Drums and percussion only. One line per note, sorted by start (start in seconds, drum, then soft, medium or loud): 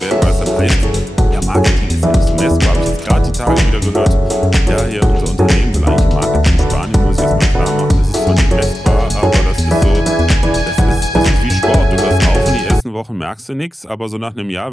0.11 closed hi-hat medium
0.11 tambourine soft
0.22 kick loud
0.22 closed hi-hat medium
0.22 tambourine medium
0.22 crash medium
0.46 snare soft
0.46 open hi-hat loud
0.46 tambourine medium
0.59 closed hi-hat soft
0.70 kick loud
0.70 snare loud
0.70 clap loud
0.70 closed hi-hat medium
0.70 tambourine medium
0.83 closed hi-hat medium
0.94 open hi-hat medium
0.94 tambourine medium
1.07 closed hi-hat soft
1.18 kick loud
1.18 closed hi-hat medium
1.18 tambourine medium
1.31 snare soft
1.42 open hi-hat loud
1.42 tambourine medium
1.55 closed hi-hat soft
1.66 kick loud
1.66 snare loud
1.66 clap loud
1.66 closed hi-hat medium
1.66 tambourine medium
1.90 open hi-hat medium
1.90 tambourine medium
2.03 closed hi-hat medium
2.14 kick loud
2.14 closed hi-hat medium
2.14 tambourine medium
2.27 closed hi-hat soft
2.38 open hi-hat loud
2.38 tambourine medium
2.51 closed hi-hat soft
2.62 kick loud
2.62 snare loud
2.62 clap loud
2.62 closed hi-hat medium
2.62 tambourine medium
2.75 closed hi-hat medium
2.86 open hi-hat medium
2.86 tambourine medium
2.99 snare soft
2.99 closed hi-hat soft
3.10 kick loud
3.10 closed hi-hat medium
3.10 tambourine medium
3.34 open hi-hat loud
3.34 tambourine medium
3.47 closed hi-hat soft
3.58 kick loud
3.58 snare loud
3.58 clap loud
3.58 closed hi-hat medium
3.58 tambourine medium
3.82 snare soft
3.82 open hi-hat loud
3.82 tambourine medium
3.95 closed hi-hat medium
4.06 kick loud
4.06 closed hi-hat medium
4.06 tambourine medium
4.30 snare soft
4.30 open hi-hat loud
4.30 tambourine medium
4.43 closed hi-hat soft
4.54 kick loud
4.54 snare loud
4.54 clap loud
4.54 closed hi-hat medium
4.54 tambourine medium
4.67 closed hi-hat medium
4.78 open hi-hat loud
4.78 tambourine medium
4.91 closed hi-hat soft
5.02 kick loud
5.02 closed hi-hat medium
5.02 tambourine medium
5.15 snare soft
5.26 open hi-hat loud
5.26 tambourine medium
5.39 closed hi-hat soft
5.50 kick loud
5.50 snare loud
5.50 clap loud
5.50 closed hi-hat medium
5.50 tambourine medium
5.74 open hi-hat medium
5.74 tambourine medium
5.87 closed hi-hat medium
5.98 kick loud
5.98 closed hi-hat medium
5.98 tambourine medium
6.11 closed hi-hat soft
6.22 open hi-hat loud
6.22 tambourine medium
6.35 closed hi-hat soft
6.46 kick loud
6.46 snare loud
6.46 clap loud
6.46 closed hi-hat medium
6.46 tambourine medium
6.59 closed hi-hat medium
6.70 open hi-hat loud
6.70 tambourine medium
6.83 snare medium
6.83 closed hi-hat soft
6.94 kick loud
6.94 closed hi-hat medium
6.94 tambourine medium
7.18 open hi-hat loud
7.18 tambourine medium
7.31 closed hi-hat soft
7.42 kick loud
7.42 snare loud
7.42 clap loud
7.42 closed hi-hat medium
7.42 tambourine medium
7.66 snare soft
7.66 open hi-hat medium
7.66 tambourine medium
7.79 closed hi-hat soft
7.90 kick loud
7.90 closed hi-hat medium
7.90 tambourine medium
8.04 tambourine soft
8.14 snare soft
8.14 open hi-hat loud
8.14 tambourine loud
8.14 tambourine medium
8.27 closed hi-hat soft
8.27 tambourine soft
8.38 kick loud
8.38 snare loud
8.38 clap loud
8.38 closed hi-hat medium
8.38 tambourine medium
8.38 tambourine soft
8.50 closed hi-hat medium
8.50 tambourine soft
8.62 open hi-hat medium
8.62 tambourine medium
8.75 closed hi-hat soft
8.75 tambourine soft
8.86 kick loud
8.86 closed hi-hat medium
8.86 tambourine medium
8.86 tambourine soft
8.99 snare soft
8.99 tambourine soft
9.10 open hi-hat loud
9.10 tambourine medium
9.23 closed hi-hat soft
9.23 tambourine soft
9.34 kick loud
9.34 snare loud
9.34 clap loud
9.34 closed hi-hat medium
9.34 tambourine medium
9.47 tambourine soft
9.58 open hi-hat medium
9.58 tambourine medium
9.58 tambourine loud
9.71 closed hi-hat soft
9.71 tambourine soft
9.82 kick loud
9.82 closed hi-hat medium
9.82 tambourine medium
9.95 closed hi-hat soft
9.95 tambourine soft
10.06 open hi-hat loud
10.06 tambourine medium
10.19 closed hi-hat soft
10.19 tambourine soft
10.30 kick loud
10.30 snare loud
10.30 clap loud
10.30 closed hi-hat medium
10.30 tambourine soft
10.30 tambourine medium
10.42 closed hi-hat medium
10.42 tambourine soft
10.54 open hi-hat medium
10.54 tambourine medium
10.67 snare soft
10.67 closed hi-hat soft
10.67 tambourine soft
10.78 kick loud
10.78 closed hi-hat medium
10.78 tambourine medium
10.78 tambourine soft
10.91 tambourine soft
11.02 open hi-hat loud
11.02 tambourine medium
11.15 closed hi-hat soft
11.15 tambourine soft
11.26 kick loud
11.26 snare loud
11.26 clap loud
11.26 closed hi-hat medium
11.26 tambourine medium
11.39 tambourine soft
11.50 snare soft
11.50 open hi-hat medium
11.50 tambourine medium
11.63 closed hi-hat medium
11.63 tambourine soft
11.74 kick loud
11.74 closed hi-hat medium
11.74 tambourine medium
11.74 tambourine soft
11.87 tambourine soft
11.98 snare soft
11.98 open hi-hat loud
11.98 tambourine medium
12.11 closed hi-hat soft
12.11 tambourine soft
12.22 kick loud
12.22 snare loud
12.22 clap loud
12.22 closed hi-hat medium
12.22 tambourine medium
12.22 tambourine soft
12.35 closed hi-hat medium
12.35 tambourine soft
12.46 open hi-hat medium
12.46 tambourine medium
12.59 closed hi-hat soft
12.59 tambourine soft
12.70 kick loud
12.70 closed hi-hat medium
12.70 tambourine medium